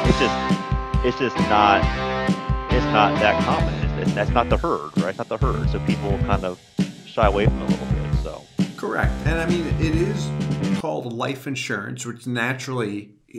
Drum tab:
CC |x---x---x---x---|x---x---x-------|x---------------|----------------|
HH |----------------|----------------|----o---o---o---|o---o---o---o---|
SD |----o-------o---|----o-------o-oo|----o-------o---|----o-------o---|
BD |o-----o-o-------|o-----o-o-------|o-o---o-o-------|o-o---ooo-------|

CC |----------------|----------------|
HH |o---o---o---o---|o---o---o-------|
SD |----o-------o---|----o-------oooo|
BD |o-o---o-o-------|o-o---ooo-------|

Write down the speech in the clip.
It's just, it's just not it's not that common. It's, it's that's not the herd, right? It's not the herd. Mm-hmm. So people kind of shy away from it a little bit. So correct, and I mean it is called life insurance, which naturally